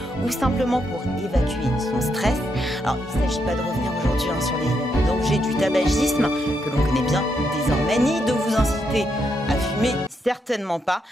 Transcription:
Already playing: french horn section F#3, violin section A4 F#5, viola section B4
0.14 double bass section F#1, cello section F#2, french horn section E3, violin section A3 E5
0.44 double bass section F#1, cello section F#2, french horn section F#3, violin section C#4 F#5, viola section A4, taiko
0.75 double bass section F#1, cello section F#2, violin section C#4
1.05 double bass section F#1, cello section F#2, violin section A3
1.34 double bass section B1, cello section B2, french horn section A3, violin section D4 A4 G#5, viola section B4, taiko
1.64 double bass section B1, cello section B2, violin section D4
1.96 double bass section B1, cello section B2, violin section B3
2.24 double bass section B1, cello section B2, french horn section F#3, violin section D4 F#5, viola section D5, taiko
2.55 double bass section B1, cello section B2, violin section D4, viola section A4
2.85 double bass section B1, cello section B2, violin section B3, viola section C#5
3.14 double bass section B1, cello section B2, french horn section A3, violin section D4 A5, viola section D5, taiko
3.45 double bass section B1, cello section B2, violin section D4, viola section E5
3.75 double bass section B1, cello section B2, violin section B3, viola section D5
4.05 double bass section B1, cello section B2, french horn section B3, violin section D4 B5, taiko
4.34 double bass section B1, cello section B2, violin section D4
4.63 double bass section B1, cello section B2, violin section B3
4.93 double bass section D2, cello section D3, french horn section A3, violin section F#4 A4 A5, viola section F#4, taiko
5.25 double bass section D2, cello section D3, violin section F#4
5.56 double bass section D2, cello section D3, violin section D4 D6, french horn section D4
5.84 double bass section D2, cello section D3, violin section F#4, viola section A4, taiko
6.16 double bass section D2, cello section D3, violin section F#4
6.45 double bass section D2, cello section D3, violin section D4
6.77 double bass section D2, cello section D3, french horn section B3, violin section F#4 B5, viola section D5, taiko
7.07 double bass section D2, cello section D3, violin section F#4
7.37 double bass section D2, cello section D3, violin section D4
7.66 double bass section D2, cello section D3, french horn section A3, violin section F#4 A5, taiko
7.97 double bass section D2, cello section D3, violin section F#4
8.28 double bass section D2, cello section D3, violin section D4
8.57 double bass section C#2, cello section C#3, timpani C#3, french horn section G#3, violin section E4 C#5 G#5, viola section E5, taiko
8.67 timpani C#3
8.74 timpani C#3
8.82 timpani C#3
8.88 double bass section C#2, cello section C#3, timpani C#3, violin section E4, viola section C#5
8.97 timpani C#3
9.04 timpani C#3
9.12 timpani C#3
9.18 double bass section C#2, cello section C#3, timpani C#3, violin section C#4, viola section B4
9.26 timpani C#3
9.34 timpani C#3
9.42 timpani C#3
9.48 double bass section C#2, cello section C#3, french horn section F#3, violin section E4 F#5, viola section C#5, taiko
9.56 timpani C#3
9.64 timpani C#3
9.72 timpani C#3
9.79 double bass section C#2, timpani C#3, cello section C#3, violin section E4, viola section A4
9.95 timpani C#3
10.02 timpani C#3

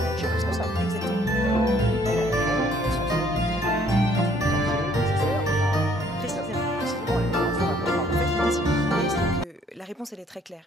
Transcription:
Already playing: double bass section E2, viola section C4 G4, violin section G4 B4, harpsichord B4
0.23 double bass section E2, cello section A2, violin section A4 C5, harpsichord A4
0.49 viola section C4 G4
0.63 cello section G2, violin section G4, harpsichord G4
0.75 double bass section F2, cello section F3, violin section A4 F5, harpsichord F5
1.01 cello section G3, viola section C4 F4, harpsichord G5, violin section G5
1.27 double bass section C2, cello section A3, violin section B4 A5, harpsichord A5
1.54 viola section C4 F4
1.67 cello section G3, harpsichord G5, violin section G5
1.79 double bass section A1, cello section F3, violin section A4 F5, harpsichord F5
2.06 cello section E3, viola section C4 F4, harpsichord E5, violin section E5
2.32 double bass section A1, cello section D3, violin section F4 D5, harpsichord D5
2.59 viola section C4 F4
2.71 cello section C3, harpsichord C5, violin section C5
2.84 double bass section A1, cello section C3, harpsichord C5, violin section C5
3.10 cello section D#3, viola section D#4 F4, harpsichord D#5, violin section D#5
3.36 double bass section A1, cello section F3, harpsichord F5, violin section F5
3.62 cello section A3, viola section D#4 F4, harpsichord A5, violin section A5
3.88 double bass section A#1, cello section G3, violin section D4 G5, harpsichord G5
4.15 cello section F3, viola section D4 F4, harpsichord F5, violin section F5
4.41 double bass section F1, cello section D3, violin section G4 D5, harpsichord D5
4.68 viola section D4 F4, violin section F4
4.94 double bass section G1, cello section A#2, violin section G4 A#4, harpsichord A#4
5.20 cello section C3, viola section D#4 A#4, harpsichord C5, violin section C5
5.46 double bass section G1, cello section D3, violin section A#4 D5, harpsichord D5
5.73 cello section D#3, viola section D#4 A#4, violin section D#5, harpsichord D#5
6.00 double bass section F1, cello section F3, violin section F4 F5, harpsichord F5
6.27 viola section D4 A#4
6.53 double bass section F1, viola section D4, harpsichord F4, clarinet F4, violin section F5
6.81 viola section C4, harpsichord C5, clarinet C5, violin section C6
7.07 double bass section A#1, cello section A#2, clarinet A#4, harpsichord A#4, violin section A#5, tam-tam
7.33 viola section F3, bassoon A#3, violin section A#3 D4 A5, french horn section D4 F4, harpsichord A4, clarinet A4, oboe D5, flute F6
7.60 double bass section F1, cello section F2, harpsichord G4, clarinet G4, violin section G5
7.86 viola section F3, violin section A#3 D4 F5, bassoon A#3, french horn section D4 F4, clarinet F4, harpsichord F4, oboe D5, flute F6
8.12 double bass section D2, cello section D2, clarinet F4, harpsichord F4, violin section F5
8.38 viola section F3, bassoon A#3, violin section A#3 D4, french horn section A#3 F4, oboe D5, flute F6
8.64 double bass section D2, cello section D2, clarinet D4, harpsichord D4, violin section D5
8.91 viola section F3, bassoon A#3, violin section A#3 D4 G5, french horn section A#3 F4, harpsichord G4, clarinet G4, oboe D5, flute F6
9.16 double bass section F1, cello section F2, clarinet F4, harpsichord F4, violin section F5

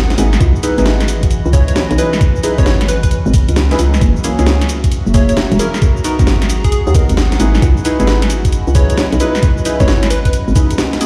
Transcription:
Already playing: fm bass G#1, analog synth pad F#3 F#4, ambient pad B3 G#4 F#5 A#5, downlifter
0.10 snare, closed hi-hat, cabasa
0.18 fm bass G#1, synth stab D#4 E4 G#4 B4, open hi-hat, cabasa
0.33 snare, cabasa
0.40 fm bass C#2, ambient pad C#4, kick, closed hi-hat, cabasa
0.56 cabasa
0.61 synth stab D#4 E4 G#4 B4, ambient pad D#5, open hi-hat, cabasa
0.78 fm bass G#1, ambient pad E3, synth stab D#4 E4 G#4 B4, snare, closed hi-hat, cabasa
0.86 snare, cabasa
1.01 ambient pad B5, snare, closed hi-hat, cabasa
1.08 open hi-hat, cabasa
1.23 kick, closed hi-hat, cabasa
1.31 closed hi-hat, cabasa
1.46 fm bass C#2, cabasa
1.53 synth stab D#4 E4 G#4 B4, digital synth lead C#5, kick, open hi-hat, cabasa
1.68 digital synth lead C#5, closed hi-hat, cabasa
1.76 snare, cabasa
1.91 fm bass B1, closed hi-hat, cabasa
1.98 synth stab D#4 E4 G#4 B4, digital synth lead B4, open hi-hat, cabasa
2.13 snare, cabasa
2.21 kick, closed hi-hat, cabasa
2.36 cabasa
2.43 synth stab D#4 E4 G#4 B4, open hi-hat, cabasa
2.58 fm bass G#1, synth stab D#4 E4 G#4 B4, digital synth lead C#5, kick, snare, closed hi-hat, cabasa
2.66 snare, cabasa
2.81 snare, closed hi-hat, cabasa
2.88 digital synth lead B4, open hi-hat, cabasa
3.03 digital synth lead B4, kick, closed hi-hat, cabasa
3.11 fm bass E2, closed hi-hat, cabasa
3.26 fm bass G#1, cabasa
3.34 kick, open hi-hat, cabasa
3.49 fm bass C#2, closed hi-hat, cabasa
3.56 snare, cabasa
3.71 synth stab D#4 E4 G#4 B4, snare, closed hi-hat, cabasa
3.79 fm bass C#2, open hi-hat, cabasa
3.94 snare, cabasa
4.01 fm bass F#1, analog synth pad F#3 F#4, kick, closed hi-hat, cabasa
4.16 cabasa
4.24 synth stab A#3 C#4 E4 G#4, open hi-hat, cabasa
4.39 fm bass C#2, synth stab A#3 C#4 E4 G#4, snare, closed hi-hat, cabasa
4.46 snare, cabasa
4.54 ambient pad F#4
4.61 snare, closed hi-hat, cabasa
4.69 open hi-hat, cabasa
4.84 ambient pad E5 A#5, kick, closed hi-hat, cabasa
4.92 closed hi-hat, cabasa
5.07 fm bass F#1, cabasa
5.14 synth stab A#3 C#4 E4 G#4, digital synth lead C#5, kick, open hi-hat, cabasa
5.29 digital synth lead C#5, closed hi-hat, cabasa
5.37 snare, cabasa
5.52 fm bass E1, closed hi-hat, cabasa
5.59 synth stab A#3 C#4 E4 G#4, digital synth lead A#4, open hi-hat, cabasa
5.74 snare, cabasa
5.82 ambient pad B3, kick, closed hi-hat, cabasa
5.97 ambient pad G#4, cabasa
6.04 synth stab B3 D#4 F#4 A#4, open hi-hat, cabasa
6.19 fm bass G#1, synth stab B3 D#4 F#4 A#4, kick, snare, closed hi-hat, cabasa
6.27 snare, cabasa
6.42 snare, closed hi-hat, cabasa
6.50 open hi-hat, cabasa
6.58 ambient pad F#5
6.64 digital synth lead G#4, kick, closed hi-hat, cabasa
6.72 fm bass B1, digital synth lead G#4, closed hi-hat, cabasa
6.87 fm bass D#2, digital synth lead G#4, cabasa
6.95 synth stab B3 D#4 F#4 A#4, kick, open hi-hat, cabasa
7.09 fm bass G#1, closed hi-hat, cabasa
7.17 snare, cabasa
7.32 snare, closed hi-hat, cabasa
7.40 fm bass G#1, synth stab D#4 E4 G#4 B4, open hi-hat, cabasa
7.55 snare, cabasa
7.62 fm bass C#2, ambient pad C#4, kick, closed hi-hat, cabasa
7.77 cabasa
7.85 synth stab D#4 E4 G#4 B4, open hi-hat, cabasa
8.00 fm bass G#1, synth stab D#4 E4 G#4 B4, snare, closed hi-hat, cabasa
8.07 ambient pad D#5, snare, cabasa
8.12 ambient pad B5
8.18 ambient pad E4
8.22 snare, closed hi-hat, cabasa
8.30 open hi-hat, cabasa
8.45 kick, closed hi-hat, cabasa
8.53 closed hi-hat, cabasa
8.67 fm bass C#2, cabasa
8.75 synth stab D#4 E4 G#4 B4, digital synth lead C#5, kick, open hi-hat, cabasa
8.90 digital synth lead C#5, closed hi-hat, cabasa
8.98 snare, cabasa
9.12 fm bass B1, closed hi-hat, cabasa
9.20 synth stab D#4 E4 G#4 B4, digital synth lead B4, open hi-hat, cabasa
9.35 snare, cabasa
9.43 kick, closed hi-hat, cabasa
9.58 cabasa
9.65 synth stab D#4 E4 G#4 B4, open hi-hat, cabasa
9.80 fm bass G#1, synth stab D#4 E4 G#4 B4, digital synth lead C#5, kick, snare, closed hi-hat, cabasa
9.88 snare, cabasa
10.03 snare, closed hi-hat, cabasa
10.10 digital synth lead B4, open hi-hat, cabasa
10.25 digital synth lead B4, kick, closed hi-hat, cabasa
10.33 closed hi-hat, cabasa
10.48 fm bass G#1, cabasa
10.55 synth stab D#4 E4 G#4 B4, kick, open hi-hat, cabasa
10.71 closed hi-hat, cabasa
10.78 snare, cabasa
10.93 snare, closed hi-hat, cabasa
11.01 synth stab A#3 C#4 E4 G#4, open hi-hat, cabasa

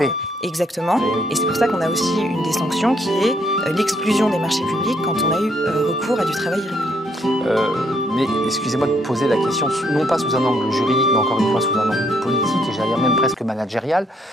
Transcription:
Already playing: tin whistle D6
0.79 tin whistle A5
0.95 steel-string acoustic guitar D2 A2 D3 A3 C4 F4, tin whistle C6
1.13 steel-string acoustic guitar D3 A3 C4 F4, tin whistle D6
1.30 steel-string acoustic guitar D3 A3 C4 F4, tin whistle D6
1.48 steel-string acoustic guitar D2 A2 D3 A3 C4 F4, tin whistle F6
1.65 steel-string acoustic guitar D3 A3 C4 F4, tin whistle E6
1.83 steel-string acoustic guitar D3 A3 C4 F4, tin whistle D6
2.00 steel-string acoustic guitar F3 A3 C4 F4, tin whistle C6
2.18 steel-string acoustic guitar F3 A3 C4 F4, tin whistle A5
2.35 steel-string acoustic guitar F3 A3 C4 F4, tin whistle B5
2.52 steel-string acoustic guitar F3 A3 C4 F4, tin whistle C6
2.69 steel-string acoustic guitar F3 A3 C4 F4, tin whistle B5
2.87 steel-string acoustic guitar F3 A3 C4 F4, tin whistle A5
3.04 steel-string acoustic guitar G3 B3 D4 G4, tin whistle B5
3.21 steel-string acoustic guitar G3 B3 D4 G4, tin whistle D6
3.39 steel-string acoustic guitar G3 B3 D4 G4, tin whistle D6
3.57 steel-string acoustic guitar G3 B3 D4 G4, tin whistle F6
3.74 steel-string acoustic guitar G3 B3 D4 G4, tin whistle E6
3.92 steel-string acoustic guitar G3 B3 D4 G4, tin whistle D6
4.09 steel-string acoustic guitar A2 E3 G3 C4 G4, tin whistle C6
4.27 steel-string acoustic guitar E3 G3 C4 G4, tin whistle A5
4.45 steel-string acoustic guitar E3 G3 C4 G4, tin whistle B5
4.62 steel-string acoustic guitar A2 E3 G3 C4 G4, tin whistle C6
4.74 tin whistle D6
4.79 steel-string acoustic guitar E3 G3 C4 G4
4.87 tin whistle C6
4.96 steel-string acoustic guitar E3 G3 C4 G4, tin whistle D6
5.14 steel-string acoustic guitar D2 A2 D3 A3 D4 F4, tin whistle D6
5.31 steel-string acoustic guitar D3 A3 D4 F4, tin whistle E6
5.48 steel-string acoustic guitar D3 A3 D4 F4, tin whistle F6
5.65 steel-string acoustic guitar D2 A2 D3 A3 D4 F4, tin whistle E6
5.83 steel-string acoustic guitar D3 A3 D4 F4, tin whistle D6
6.01 steel-string acoustic guitar D3 A3 D4 F4, tin whistle F6
6.18 steel-string acoustic guitar E3 G3 B3 G4, tin whistle E6
6.34 steel-string acoustic guitar E3 G3 B3 G4, tin whistle G6
6.52 steel-string acoustic guitar E3 G3 B3 G4, tin whistle F6
6.70 steel-string acoustic guitar E3 G3 B3 G4, tin whistle E6
6.87 steel-string acoustic guitar E3 G3 B3 G4
7.04 steel-string acoustic guitar E3 G3 B3 G4, tin whistle G5
7.22 steel-string acoustic guitar C3 E3 G3 C4 G4, tin whistle B5
7.40 steel-string acoustic guitar E3 G3 C4 G4
7.57 steel-string acoustic guitar E3 G3 C4 G4, tin whistle C6
7.74 steel-string acoustic guitar C3 E3 G3 C4 G4, tin whistle E6
7.87 tin whistle E6
7.92 steel-string acoustic guitar E3 G3 C4 G4, tin whistle D6
8.09 steel-string acoustic guitar E3 G3 C4 G4, tin whistle C6
8.26 steel-string acoustic guitar D2 A2 D3 A3 D4 F4, tin whistle D6
8.43 steel-string acoustic guitar D3 A3 D4 F4
8.60 steel-string acoustic guitar D3 A3 D4 F4
8.78 steel-string acoustic guitar D2 A2 D3 A3 D4 F4
8.95 steel-string acoustic guitar D3 A3 D4 F4
9.13 steel-string acoustic guitar D3 A3 D4 F4, tin whistle C6
9.31 steel-string acoustic guitar E3 G3 B3 G4, tin whistle B5
9.44 steel-string acoustic guitar E3, tin whistle E6
9.49 steel-string acoustic guitar G3 B3, tin whistle D6
9.65 steel-string acoustic guitar E3 G3 B3 G4, tin whistle E6
9.82 steel-string acoustic guitar E3 G3 B3 G4, tin whistle G6
9.99 steel-string acoustic guitar E3 G3 B3 G4, tin whistle E6
10.17 steel-string acoustic guitar E3 G3 B3 G4, tin whistle D6
10.35 steel-string acoustic guitar C4 D4 G4 C5, tin whistle C6
10.53 steel-string acoustic guitar C4 D4 G4 C5, tin whistle B5
10.70 steel-string acoustic guitar C4 D4 G4 C5, tin whistle C6
10.87 steel-string acoustic guitar C4 D4 G4 C5, tin whistle D6
11.03 steel-string acoustic guitar C4 D4 G4 C5
11.21 steel-string acoustic guitar C4 D4 G4 C5, tin whistle C6
11.38 steel-string acoustic guitar B2 G3 A3 D4 G4, tin whistle B5
11.56 steel-string acoustic guitar G3 A3 D4 G4, tin whistle D6
11.73 steel-string acoustic guitar G3 A3 D4 G4, tin whistle E6
11.91 steel-string acoustic guitar B2 G3 A3 D4 G4, tin whistle G6
12.08 steel-string acoustic guitar G3 A3 D4 G4, tin whistle E6
12.25 steel-string acoustic guitar G3 A3 D4 G4, tin whistle D6
12.42 steel-string acoustic guitar C3 E3 G3 D4 G4, tin whistle C6
12.60 steel-string acoustic guitar E3 G3 D4 G4, tin whistle B5
12.77 steel-string acoustic guitar E3 G3 D4 G4, tin whistle C6
12.96 steel-string acoustic guitar C3 E3 G3 D4 G4, tin whistle D6
13.13 steel-string acoustic guitar E3 G3 D4 G4
13.30 steel-string acoustic guitar E3, tin whistle D6

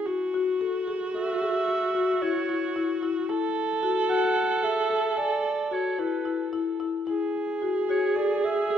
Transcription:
0.06 viola F#4, marimba F#4
0.34 marimba F#4
0.61 marimba A4
0.87 marimba G#4
1.14 marimba A4, clarinet E5
1.42 marimba G#4
1.95 marimba F#4
2.22 marimba E4, clarinet C#5
2.49 marimba E4
2.76 marimba E4
3.03 marimba E4
3.29 marimba E4, viola A4
3.83 marimba F#4
4.10 marimba F#4, clarinet F#5
4.63 marimba G#4, clarinet E5
4.90 marimba A4
5.17 clarinet D5, marimba G#5
5.71 marimba F#4, clarinet C#5
5.99 marimba E4, clarinet B4
6.25 marimba E4
6.53 marimba E4
6.80 marimba E4
7.07 marimba E4, viola G#4
7.62 marimba F#4
7.89 marimba F#4, clarinet C#5
8.16 marimba A4, clarinet D5
8.44 marimba G#4, clarinet E5
8.71 marimba A4

